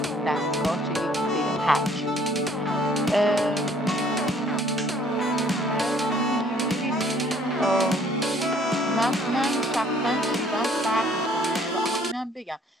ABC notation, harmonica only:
X:1
M:4/4
L:1/16
Q:"Swing 16ths" 1/4=99
K:Bm
V:1 name="Harmonica"
z2 B B z3 A F2 A2 z A A z | z A2 z6 F3 z4 | z2 B B z3 A F2 z3 E2 z | z2 E2 z3 E4 z4 z |
z2 B B z3 A F2 A2 z A A z |]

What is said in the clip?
دستگاه چه یک ایده یا هر چیزی. برای همین ببین من, من شخصا شیوم فرق می‌کنه و اینم بگم.